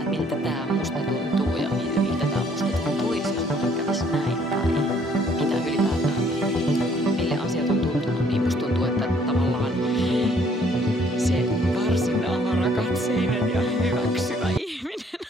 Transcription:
0.06 G3 B3 E4 G4 D5
0.19 E2
0.32 D3
0.45 B2
0.70 G3
0.83 E2
0.95 D3
1.08 B2
1.33 G3
1.46 E2
1.59 D3
1.72 B2
1.97 G3
2.10 E2
2.23 D3
2.35 B2
2.61 G3
2.73 E2
2.86 D3
2.99 B2
3.25 G3
3.37 E2
3.50 D3
3.63 B2
3.88 G3
4.01 E2
4.13 D3 E5
4.26 B2
4.51 G3
4.64 E2
4.77 D3
4.89 B2
5.15 G3
5.27 E2
5.41 D3
5.53 B2
5.79 G3
5.92 E2
6.04 D3
6.17 B2
6.42 G3
6.55 E2
6.68 D3
6.80 B2
7.06 G3
7.19 E2
7.31 D3
7.44 B2
7.70 G3
7.82 E2
7.95 D3
8.07 B2
8.20 B2 F#4 A4 D5
8.33 A2
8.45 F#2
8.71 F#2
8.84 B2
8.97 A2
9.09 F#2
9.35 F#2
9.48 B2
9.60 A2
9.73 F#2
9.98 F#2
10.11 B2
10.23 A2
10.36 F#2
10.61 F#2
10.74 B2
10.87 A2
10.99 F#2
11.25 F#2
11.38 B2
11.51 A2
11.63 F#2
11.89 F#2
12.02 B2
12.14 A2
12.27 F#2 B4
12.52 F#2
12.65 B2
12.77 A2
12.90 F#2
13.16 F#2
13.29 B2
13.42 A2
13.54 F#2
13.79 F#2
13.92 B2
14.05 A2
14.18 F#2
14.43 F#2

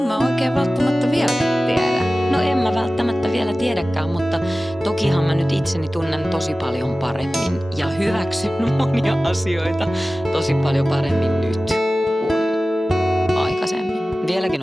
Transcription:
Already playing: F3 C#4
0.20 B2 E4
0.56 F#3
0.80 D4
1.16 A3
1.28 B3
1.40 E4
1.77 F#4
2.00 F#2 F#3 A3 C#4
2.37 F#3
2.62 A3
2.98 C#4
3.23 A4
3.59 C#4
3.82 F#2
4.19 E4
4.42 F#3
4.81 A4
5.04 C#3
5.41 E4
5.64 F#2
6.02 E4
6.24 F#3
6.62 A4
6.84 C#3
7.23 C#4
7.34 E4
7.46 F#2
7.84 E4
8.07 F#3
8.45 A4
8.67 C#3
9.04 E4
9.27 F#2
9.65 E4
9.87 F#3
10.25 A4
10.48 C#3
10.86 E4
11.09 F#2 F#3 A3 E4 A4
11.69 A4, muted steel-string acoustic guitar stroke
12.07 A3
12.30 E4, muted steel-string acoustic guitar stroke
12.90 F#2 F#4
13.29 F#4
13.51 muted steel-string acoustic guitar stroke
13.89 A3
14.12 muted steel-string acoustic guitar stroke
14.49 E4

